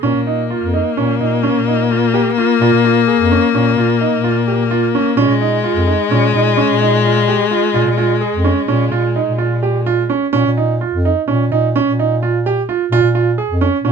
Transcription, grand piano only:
0.03 0.18 C#4 medium
0.27 0.42 D#4 medium
0.50 0.65 F4 medium
0.73 0.88 D#4 medium
0.97 1.12 C#4 medium
1.20 1.35 D#4 medium
1.43 1.58 C#4 medium
1.68 1.82 D#4 medium
1.91 2.05 F4 medium
2.14 2.29 G4 medium
2.38 2.52 F4 medium
2.62 2.76 F4 medium
2.84 2.99 F4 medium
3.08 3.22 G#4 medium
3.31 3.46 C#4 medium
3.55 3.69 C#4 medium
3.78 3.92 F4 medium
4.01 4.15 D#4 medium
4.24 4.39 F4 medium
4.48 4.62 G4 medium
4.71 4.85 F4 medium
4.95 5.09 C#4 medium
5.17 5.32 C#4 medium
5.41 5.55 D#4 medium
5.64 5.79 F4 medium
5.87 6.02 D#4 medium
6.11 6.26 C#4 medium
6.34 6.49 D#4 medium
6.57 6.72 C#4 medium
6.81 6.96 D#4 medium
7.05 7.20 F4 medium
7.28 7.43 G4 medium
7.51 7.66 F4 medium
7.74 7.89 F4 medium
7.98 8.13 F4 medium
8.21 8.36 G#4 medium
8.44 8.59 C#4 medium
8.68 8.83 C#4 medium
8.92 9.07 F4 medium
9.16 9.30 D#4 medium
9.38 9.53 F4 medium
9.63 9.78 G4 medium
9.86 10.01 F4 medium
10.10 10.25 C#4 medium
10.33 10.48 C#4 medium
10.57 10.72 D#4 medium
10.81 10.96 F4 medium
11.05 11.20 D#4 medium
11.28 11.43 C#4 medium
11.52 11.66 D#4 medium
11.76 11.90 C#4 medium
11.99 12.14 D#4 medium
12.23 12.37 F4 medium
12.46 12.60 G4 medium
12.69 12.83 F4 medium
12.92 13.07 F4 loud
13.15 13.29 F4 medium
13.38 13.52 G#4 medium
13.61 13.76 C#4 medium
13.85 13.92 C#4 medium

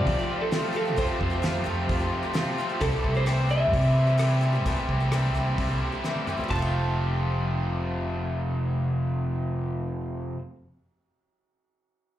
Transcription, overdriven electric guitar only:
0.06 0.52 F2 medium
0.06 0.52 C3 medium
0.06 0.30 F3 loud
0.06 0.31 A3 medium
0.06 0.29 C4 medium
0.06 0.28 F4 medium
0.29 0.51 F3 medium
0.29 0.53 A3 medium
0.29 0.54 C4 medium
0.29 0.54 F4 medium
0.52 0.77 F3 medium
0.52 0.77 A3 medium
0.52 0.76 C4 medium
0.52 0.74 F4 medium
0.75 0.98 F3 medium
0.75 0.99 A3 medium
0.75 0.99 C4 medium
0.75 0.99 F4 medium
0.98 1.42 F2 medium
0.98 1.43 C3 medium
0.98 1.22 F3 medium
0.98 1.22 A3 medium
0.98 1.21 C4 medium
0.98 1.19 F4 medium
1.20 1.43 F3 medium
1.20 1.44 A3 medium
1.20 1.45 C4 medium
1.20 1.44 F4 medium
1.43 1.87 F2 medium
1.43 1.88 C3 medium
1.43 1.68 F3 medium
1.43 1.68 A3 medium
1.43 1.67 C4 loud
1.43 1.65 F4 medium
1.66 1.89 F3 medium
1.66 1.90 A3 medium
1.66 1.90 C4 medium
1.66 1.90 F4 medium
1.88 2.35 F2 medium
1.88 2.35 C3 medium
1.88 2.14 F3 medium
1.88 2.14 A3 medium
1.88 2.12 C4 medium
1.88 2.11 F4 loud
2.12 2.33 F3 medium
2.12 2.35 A3 medium
2.12 2.36 C4 medium
2.12 2.36 F4 medium
2.34 2.59 F3 medium
2.34 2.59 A3 medium
2.34 2.58 C4 medium
2.34 2.56 F4 medium
2.57 2.80 F3 medium
2.57 2.81 A3 medium
2.57 2.81 C4 medium
2.57 2.79 F4 medium
2.80 3.26 C3 medium
2.80 3.27 E3 medium
2.80 3.05 G3 medium
2.80 3.05 C4 medium
2.80 3.03 E4 medium
3.03 3.27 G3 medium
3.03 3.28 C4 medium
3.03 3.29 E4 medium
3.26 3.73 C3 medium
3.26 3.73 E3 medium
3.26 3.52 G3 medium
3.26 3.51 C4 medium
3.26 3.49 E4 medium
3.50 3.74 G3 medium
3.50 3.74 C4 medium
3.50 3.75 E4 medium
3.73 4.19 C3 medium
3.73 4.18 E3 medium
3.73 3.99 G3 medium
3.73 3.98 C4 medium
3.73 3.96 E4 medium
3.97 4.19 G3 medium
3.97 4.20 C4 medium
3.97 4.20 E4 medium
4.19 4.65 E3 medium
4.19 4.44 G3 medium
4.19 4.43 C4 medium
4.19 4.41 E4 medium
4.42 4.66 G3 medium
4.42 4.66 C4 medium
4.42 4.67 E4 medium
4.65 5.10 C3 medium
4.65 5.11 E3 medium
4.65 4.90 G3 medium
4.65 4.89 C4 medium
4.65 4.87 E4 medium
4.88 5.12 G3 soft
4.88 5.12 C4 medium
4.88 5.13 E4 medium
5.11 5.56 C3 medium
5.11 5.57 E3 medium
5.11 5.36 G3 medium
5.11 5.35 C4 medium
5.11 5.33 E4 medium
5.34 5.58 G3 soft
5.34 5.59 C4 medium
5.34 5.59 E4 medium
5.58 6.04 C3 medium
5.58 6.02 E3 medium
5.58 5.82 G3 medium
5.58 5.82 C4 medium
5.58 5.80 E4 medium
5.81 6.03 G3 soft
5.81 6.04 C4 medium
5.81 6.05 E4 medium
6.03 6.49 E3 medium
6.03 6.28 G3 medium
6.03 6.26 C4 medium
6.03 6.25 E4 medium
6.26 6.50 G3 soft
6.26 6.49 C4 medium
6.26 6.49 E4 medium
6.49 10.35 F2 medium
6.49 10.36 C3 medium
6.49 10.37 F3 medium
6.49 10.37 A3 medium
6.49 10.38 C4 medium
6.49 10.39 F4 medium

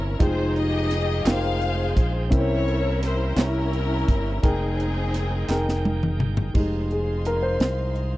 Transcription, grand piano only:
0.00 0.16 C3 medium
0.00 0.22 C#4 medium
0.00 0.22 E4 medium
0.00 0.22 A#4 medium
0.00 0.21 C5 medium
0.19 1.15 G#3 medium
0.19 1.14 D#4 medium
0.19 1.15 F4 medium
0.19 1.15 G5 medium
1.26 2.20 D#4 medium
1.26 2.20 F4 medium
1.26 2.21 A#4 medium
1.26 2.21 G5 medium
2.30 3.33 C3 medium
2.30 3.26 C4 medium
2.30 3.26 C#4 medium
2.30 3.26 E4 medium
2.30 3.26 A#4 medium
3.36 4.32 C#4 medium
3.36 4.32 E4 medium
3.36 4.32 A#4 medium
3.36 4.32 C#5 medium
4.43 5.38 D#4 medium
4.43 5.38 G#4 medium
4.43 5.38 A#4 medium
4.43 5.38 G5 medium
5.49 6.44 D#4 medium
5.49 6.44 G#4 medium
5.49 6.44 A#4 medium
5.49 6.44 G5 medium
6.54 7.57 G#3 soft
6.54 7.57 D#4 medium
6.54 7.56 G4 soft
6.92 7.28 G#4 medium
7.26 7.42 A#4 medium
7.43 8.18 C5 medium

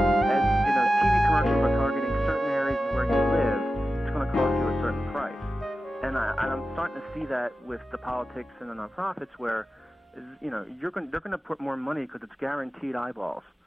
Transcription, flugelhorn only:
0.00 0.24 F5 loud
0.23 0.66 G5 loud
0.64 1.40 G#5 loud
1.41 1.48 C5 medium
1.47 3.95 C#5 medium
5.61 5.77 D#5 medium
5.77 5.86 D#5 medium
5.84 6.44 C#5 medium
6.45 7.64 C5 medium
7.63 7.71 D5 medium
7.69 8.10 D#5 medium
8.12 8.55 C#5 medium
8.54 8.97 C5 medium
8.96 9.36 C#5 medium
9.37 9.80 D#5 loud
9.79 11.02 F5 loud

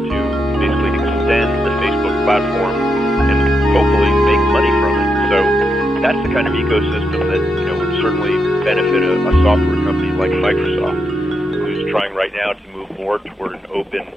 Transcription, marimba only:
0.10 0.24 C#4 medium
0.33 0.46 F4 medium
0.54 0.68 D#4 medium
0.76 0.90 F4 medium
0.99 1.12 G#4 medium
1.20 1.33 G#4 medium
1.42 1.55 F#4 medium
1.64 1.78 F4 medium
1.87 2.00 D#4 medium
2.09 2.22 F#4 medium
2.30 2.43 G#4 medium
2.53 2.66 A#4 medium
2.75 2.88 C#4 medium
2.97 3.10 A#3 medium
3.19 3.32 C#4 medium
3.40 3.53 F4 medium
3.62 3.75 D#4 medium
3.84 3.97 F4 medium
4.06 4.19 G#4 medium
4.28 4.41 G#4 medium
4.50 4.63 F#4 medium
4.71 4.84 F4 medium
4.94 5.07 D#4 medium
5.16 5.29 F#4 medium
5.38 5.51 G#4 medium
5.59 5.73 A#4 medium
5.81 5.94 C#4 medium
6.03 6.16 A#3 medium
6.25 6.38 C#4 medium
6.47 6.61 F4 medium
6.69 6.83 D#4 medium
6.92 7.05 F#4 medium
7.13 7.26 A#4 medium
7.35 7.48 G#4 medium
7.57 7.70 F#4 medium
7.80 7.93 F4 medium
8.01 8.14 D#4 medium
8.23 8.36 F#4 medium
8.45 8.58 G#4 medium
8.67 8.80 A#4 medium
8.89 9.02 C#4 medium
9.11 9.24 A#3 medium
9.33 9.46 C#4 medium
9.55 9.68 F4 medium
9.77 9.90 D#4 medium
9.99 10.12 F#4 medium
10.21 10.34 A#4 medium
10.44 10.57 G#4 medium
10.65 10.78 F#4 medium
10.87 11.00 F4 medium
11.10 11.22 D#4 medium
11.31 11.44 F#4 medium
11.53 11.66 G#4 medium
11.75 11.88 A#4 medium
11.97 12.00 C#4 medium

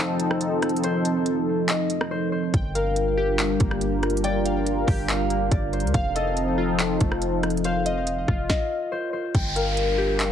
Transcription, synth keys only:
2.54 3.81 G5 medium
2.75 4.03 F5 medium
3.17 4.45 G4 medium
3.60 4.88 A#3 medium
4.24 5.52 G5 loud
4.46 5.73 F5 medium
4.87 5.94 G4 loud
5.30 5.94 A#3 medium
5.94 7.22 F5 loud
6.15 7.43 D#5 medium
6.58 7.86 F4 loud
7.01 8.28 A3 medium
7.65 8.92 F5 loud
7.86 9.13 D#5 medium
8.28 9.34 F4 medium
9.35 10.31 G5 loud
9.56 10.31 F5 medium
9.98 10.31 G4 loud

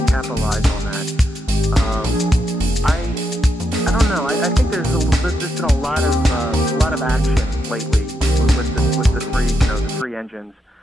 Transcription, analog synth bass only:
0.08 0.18 G#1 loud
0.36 0.81 D#1 medium
0.79 0.88 G#1 medium
1.48 1.97 G#1 medium
2.04 2.14 A#1 loud
2.32 2.42 A#1 loud
2.60 3.05 F1 medium
3.04 3.12 A#1 medium
3.60 3.77 F2 medium
3.88 3.96 F1 medium
4.57 4.67 D#2 medium
4.84 5.29 A#1 medium
5.28 5.36 D#2 medium
5.96 6.46 D#2 medium
6.53 6.63 D#2 loud
6.81 6.91 C2 loud
7.09 7.54 G1 medium
7.52 7.61 C2 medium
8.21 8.70 C2 medium
8.77 8.87 C2 loud
9.05 9.16 G#1 loud
9.33 9.78 D#1 medium
9.76 9.85 G#1 medium

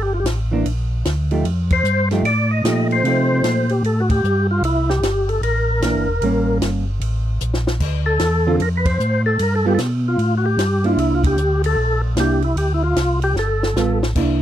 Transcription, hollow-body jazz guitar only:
0.51 0.64 E3 medium
0.51 0.65 A#3 medium
0.51 0.65 D4 medium
1.31 1.44 F3 medium
1.31 1.44 A3 medium
1.31 1.44 D#4 medium
1.31 1.44 G4 medium
2.11 2.24 F3 medium
2.11 2.23 A3 medium
2.11 2.24 D#4 medium
2.11 2.24 G4 medium
2.64 3.04 F3 medium
2.64 3.05 A3 medium
2.64 3.05 D#4 medium
2.64 3.05 G4 medium
3.05 3.65 F3 medium
3.05 3.65 A3 medium
3.05 3.66 D#4 medium
3.05 3.65 G4 medium
5.83 6.06 E3 medium
5.83 6.06 A#3 medium
5.83 6.06 D4 medium
6.23 6.83 G3 medium
6.23 6.83 A#3 medium
6.23 6.83 C#4 medium
8.47 8.59 D3 medium
8.47 8.59 C4 medium
8.47 8.59 F4 medium
8.47 8.59 A4 medium
9.65 9.77 G3 medium
9.65 9.78 B3 medium
9.65 9.78 F4 medium
9.65 9.78 A4 medium
10.84 11.35 A#3 medium
10.84 11.35 D4 medium
10.84 11.36 E4 medium
12.17 12.40 A#3 medium
12.17 12.40 D4 medium
12.17 12.40 E4 medium
13.76 13.99 G3 medium
13.76 13.99 B3 medium
13.76 13.99 F4 medium
13.76 14.00 A4 medium
14.16 14.41 A#3 medium
14.16 14.41 D4 medium
14.16 14.41 E4 medium

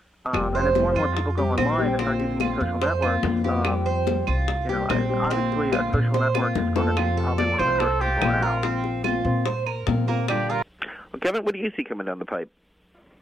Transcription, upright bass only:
0.33 0.91 F1 medium
0.95 1.54 F2 medium
1.58 2.55 A#1 medium
2.61 3.19 F2 medium
3.23 4.21 F2 medium
4.28 4.86 C2 medium
4.90 5.88 A#1 medium
5.94 6.52 A#2 medium
6.55 7.53 F2 medium
7.59 8.18 C2 medium
8.22 9.19 A#1 medium
9.24 9.83 A#2 medium
9.87 10.63 A#2 medium

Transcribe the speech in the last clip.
um, and as more and more people go online and start using these social networks, um, you know, I- obviously a social network is going to be probably one of the first to be bought out. Well, Kevin, what do you see coming down the pipe?